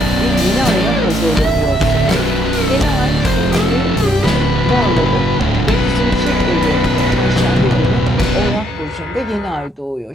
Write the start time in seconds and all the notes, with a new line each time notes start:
Already playing: B0 B1 F#2 B2 D5
0.37 open hi-hat
0.63 A1 A2 E3 A3, open hi-hat
0.67 snare
1.10 open hi-hat
1.36 B0 B1 F#2 E5, kick, open hi-hat
1.80 D1 D2 A2 D3, kick, open hi-hat
2.08 B0 B1 F#2 B2 B4, snare, open hi-hat
2.53 open hi-hat
2.63 A4
2.80 D1 D2 A2 D3 D5, kick, open hi-hat
3.24 F1 F2 C3 F3 C5, kick, open hi-hat
3.53 A4, snare, open hi-hat
3.96 B0 B1 F#2, open hi-hat
4.08 G4
4.23 D1 D2 A2 D3 B4, snare
4.67 B0 B1 F#2 B2, high tom
4.83 high tom
4.95 F#1 F#2 C#3 F#3, mid tom
5.39 D1 D2 A2 D3, floor tom
5.55 floor tom
5.67 B0 B1 F#2 B2 B4, kick, crash
6.12 kick, crash
6.26 crash
6.40 kick, crash
6.62 crash
6.84 kick, crash
6.98 crash
7.12 kick, crash
7.36 snare
7.56 high tom
7.71 mid tom
7.85 mid tom
8.07 floor tom
8.17 B0 B1 F#2 B2 B4, kick, crash
8.22 snare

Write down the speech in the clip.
ve yeni aya hazırlanıyorsunuz. Yeni ay sevgili e, boğaların 9. evlerinde perşembe günü Oğlak Burcu'nda yeni ay doğuyor.